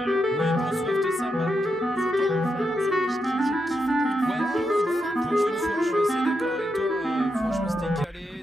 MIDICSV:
0, 0, Header, 1, 2, 480
1, 0, Start_track
1, 0, Key_signature, 1, "minor"
1, 0, Tempo, 627615
1, 313, Time_signature, 12, 3, 24, 8
1, 2230, Tempo, 645856
1, 3196, Key_signature, 0, "minor"
1, 3670, Tempo, 621762
1, 6131, End_track
2, 0, Start_track
2, 0, Title_t, "Clarinet"
2, 0, Program_c, 0, 71
2, 52, Note_on_c, 0, 67, 70
2, 176, Note_off_c, 0, 67, 0
2, 180, Note_on_c, 0, 69, 75
2, 292, Note_off_c, 0, 69, 0
2, 297, Note_on_c, 0, 52, 89
2, 431, Note_on_c, 0, 59, 76
2, 442, Note_off_c, 0, 52, 0
2, 554, Note_on_c, 0, 69, 78
2, 565, Note_off_c, 0, 59, 0
2, 665, Note_off_c, 0, 69, 0
2, 669, Note_on_c, 0, 67, 76
2, 784, Note_off_c, 0, 67, 0
2, 789, Note_on_c, 0, 66, 69
2, 902, Note_off_c, 0, 66, 0
2, 907, Note_on_c, 0, 59, 73
2, 1013, Note_off_c, 0, 59, 0
2, 1018, Note_on_c, 0, 52, 75
2, 1134, Note_on_c, 0, 67, 73
2, 1146, Note_off_c, 0, 52, 0
2, 1269, Note_on_c, 0, 69, 74
2, 1281, Note_off_c, 0, 67, 0
2, 1382, Note_off_c, 0, 69, 0
2, 1387, Note_on_c, 0, 59, 72
2, 1497, Note_off_c, 0, 59, 0
2, 1502, Note_on_c, 0, 66, 70
2, 1623, Note_off_c, 0, 66, 0
2, 1628, Note_on_c, 0, 67, 75
2, 1743, Note_off_c, 0, 67, 0
2, 1748, Note_on_c, 0, 52, 78
2, 1868, Note_on_c, 0, 59, 70
2, 1879, Note_off_c, 0, 52, 0
2, 1989, Note_on_c, 0, 69, 69
2, 2000, Note_off_c, 0, 59, 0
2, 2109, Note_off_c, 0, 69, 0
2, 2112, Note_on_c, 0, 67, 74
2, 2220, Note_off_c, 0, 67, 0
2, 2225, Note_on_c, 0, 66, 82
2, 2341, Note_off_c, 0, 66, 0
2, 2347, Note_on_c, 0, 59, 68
2, 2462, Note_off_c, 0, 59, 0
2, 2467, Note_on_c, 0, 60, 79
2, 2580, Note_on_c, 0, 62, 69
2, 2591, Note_off_c, 0, 60, 0
2, 2691, Note_on_c, 0, 64, 76
2, 2702, Note_off_c, 0, 62, 0
2, 2812, Note_off_c, 0, 64, 0
2, 2816, Note_on_c, 0, 60, 70
2, 2938, Note_off_c, 0, 60, 0
2, 2943, Note_on_c, 0, 62, 74
2, 3067, Note_off_c, 0, 62, 0
2, 3070, Note_on_c, 0, 60, 73
2, 3193, Note_off_c, 0, 60, 0
2, 3197, Note_on_c, 0, 59, 81
2, 3331, Note_on_c, 0, 64, 73
2, 3342, Note_off_c, 0, 59, 0
2, 3447, Note_on_c, 0, 69, 80
2, 3458, Note_off_c, 0, 64, 0
2, 3550, Note_off_c, 0, 69, 0
2, 3554, Note_on_c, 0, 68, 73
2, 3667, Note_off_c, 0, 68, 0
2, 3678, Note_on_c, 0, 65, 75
2, 3790, Note_off_c, 0, 65, 0
2, 3803, Note_on_c, 0, 64, 69
2, 3897, Note_off_c, 0, 64, 0
2, 3902, Note_on_c, 0, 59, 78
2, 4023, Note_on_c, 0, 68, 75
2, 4034, Note_off_c, 0, 59, 0
2, 4143, Note_on_c, 0, 69, 74
2, 4155, Note_off_c, 0, 68, 0
2, 4260, Note_off_c, 0, 69, 0
2, 4264, Note_on_c, 0, 64, 76
2, 4379, Note_off_c, 0, 64, 0
2, 4383, Note_on_c, 0, 65, 73
2, 4494, Note_off_c, 0, 65, 0
2, 4499, Note_on_c, 0, 68, 76
2, 4619, Note_off_c, 0, 68, 0
2, 4623, Note_on_c, 0, 60, 91
2, 4755, Note_on_c, 0, 64, 75
2, 4767, Note_off_c, 0, 60, 0
2, 4876, Note_on_c, 0, 71, 73
2, 4888, Note_off_c, 0, 64, 0
2, 4993, Note_off_c, 0, 71, 0
2, 5006, Note_on_c, 0, 69, 74
2, 5117, Note_off_c, 0, 69, 0
2, 5124, Note_on_c, 0, 67, 76
2, 5236, Note_off_c, 0, 67, 0
2, 5244, Note_on_c, 0, 64, 63
2, 5356, Note_off_c, 0, 64, 0
2, 5361, Note_on_c, 0, 60, 78
2, 5477, Note_on_c, 0, 59, 68
2, 5488, Note_off_c, 0, 60, 0
2, 5597, Note_on_c, 0, 57, 67
2, 5608, Note_off_c, 0, 59, 0
2, 5709, Note_off_c, 0, 57, 0
2, 5714, Note_on_c, 0, 55, 65
2, 5829, Note_off_c, 0, 55, 0
2, 5834, Note_on_c, 0, 53, 61
2, 5948, Note_off_c, 0, 53, 0
2, 5962, Note_on_c, 0, 52, 68
2, 6072, Note_off_c, 0, 52, 0
2, 6078, Note_on_c, 0, 50, 82
2, 6131, Note_off_c, 0, 50, 0
2, 6131, End_track
0, 0, End_of_file